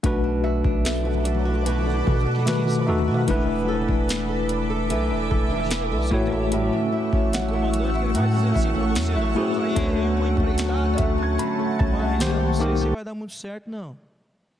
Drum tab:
HH |x---x-x-x---x---|x---x-x-x---x---|x---x-x-x---x---|x---x-x-x---x---|
SD |----o-------o---|----o-------o---|----o-------o---|----o-------o---|
BD |o--o------o-----|o--o------o---o-|---o------o-----|o--o--o---o-----|